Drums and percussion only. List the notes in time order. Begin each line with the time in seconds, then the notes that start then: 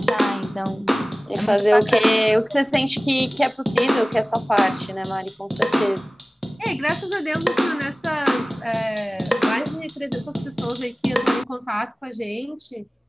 0.03 closed hi-hat
0.08 cross-stick, closed hi-hat
0.14 closed hi-hat
0.20 snare, clap, closed hi-hat
0.43 closed hi-hat
0.66 closed hi-hat
0.89 snare, clap, closed hi-hat
1.12 closed hi-hat
1.35 open hi-hat
1.58 closed hi-hat
1.81 closed hi-hat
1.87 closed hi-hat
1.93 cross-stick, closed hi-hat
1.99 closed hi-hat
2.04 snare, clap, closed hi-hat
2.27 closed hi-hat
2.51 closed hi-hat
2.74 closed hi-hat
2.97 closed hi-hat
3.20 closed hi-hat, open hi-hat
3.26 closed hi-hat
3.31 closed hi-hat
3.37 closed hi-hat
3.43 closed hi-hat
3.66 closed hi-hat
3.78 cross-stick, closed hi-hat
3.89 snare, clap, closed hi-hat
4.12 closed hi-hat
4.35 closed hi-hat
4.58 snare, clap, closed hi-hat
4.81 closed hi-hat
5.04 open hi-hat
5.27 closed hi-hat
5.51 closed hi-hat
5.56 closed hi-hat
5.62 cross-stick, closed hi-hat
5.68 closed hi-hat
5.74 snare, clap, closed hi-hat
5.97 closed hi-hat
6.20 closed hi-hat
6.43 closed hi-hat
6.66 closed hi-hat
6.89 open hi-hat
7.12 closed hi-hat
7.35 closed hi-hat
7.41 closed hi-hat
7.47 cross-stick, closed hi-hat
7.52 closed hi-hat
7.58 snare, clap, closed hi-hat
7.81 closed hi-hat
8.04 closed hi-hat
8.27 snare, clap, closed hi-hat
8.51 closed hi-hat
8.74 open hi-hat
8.97 closed hi-hat
9.20 closed hi-hat
9.26 closed hi-hat
9.31 cross-stick, closed hi-hat
9.37 closed hi-hat
9.43 snare, clap, closed hi-hat
9.66 closed hi-hat
9.89 closed hi-hat
10.12 closed hi-hat
10.35 closed hi-hat
10.58 closed hi-hat, open hi-hat
10.64 closed hi-hat
10.70 closed hi-hat
10.76 closed hi-hat
10.81 closed hi-hat
11.04 closed hi-hat
11.16 cross-stick, closed hi-hat
11.27 snare, clap, closed hi-hat